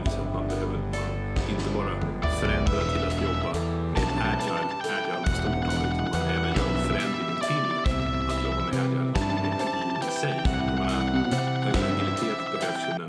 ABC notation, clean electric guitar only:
X:1
M:6/8
L:1/8
Q:3/8=46
K:Em
V:1 name="Clean electric guitar" clef=bass
[G,B,DA] B, A B, D B, | E,, B,, G, E, G, E, | E,, B,, G, E, G, E, | C, E, G, E, G, E, |
C, E, G, E, G, E, |]